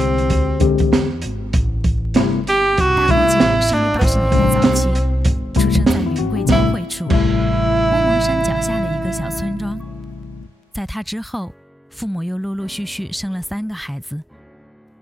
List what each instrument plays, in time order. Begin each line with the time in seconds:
Already playing: upright bass C2, tine electric piano D3 G#3 C4 G4, tenor saxophone C4
0.00 closed hi-hat
0.18 closed hi-hat
0.30 upright bass D2, kick, closed hi-hat
0.60 tine electric piano D3 G#3 C4 G4, kick, closed hi-hat
0.78 muted upright bass stroke, kick, closed hi-hat
0.92 upright bass E2, snare, closed hi-hat
1.22 upright bass G#1, closed hi-hat
1.53 upright bass A1, kick, closed hi-hat
1.84 kick, closed hi-hat
2.14 upright bass G1, tine electric piano C3 G3 A3 E4, snare, closed hi-hat
2.47 tenor saxophone G4, closed hi-hat
2.78 upright bass C2, tenor saxophone F#4, kick, closed hi-hat
3.08 tine electric piano B2 G3 A3 E4, tenor saxophone E4, kick, closed hi-hat
3.15 tine electric piano C3
3.28 muted upright bass stroke
3.40 upright bass A1, snare, closed hi-hat
3.69 upright bass G#1, closed hi-hat
3.74 tenor saxophone D4
3.99 upright bass A1, tenor saxophone B3, kick, closed hi-hat
4.04 tenor saxophone C4
4.32 tine electric piano C3 G3 A3 C#4, kick, closed hi-hat
4.40 tine electric piano D4
4.62 upright bass C2, snare, closed hi-hat
4.95 closed hi-hat
5.25 upright bass G1, kick, closed hi-hat
5.55 tine electric piano C3 G3 A3 E4, kick, closed hi-hat
5.75 kick
5.86 upright bass E2, tine electric piano A3 D4, snare, closed hi-hat
6.06 tine electric piano B3 E4
6.16 upright bass G#1, tine electric piano C4 F#4, closed hi-hat
6.36 tine electric piano D4 G4
6.45 tine electric piano C3 G3, kick, snare
6.49 upright bass A1, tine electric piano A3 E4, tenor saxophone E4
7.06 tine electric piano C3 G3, crash
7.11 upright bass A1, tine electric piano A3 E4, tenor saxophone E4, kick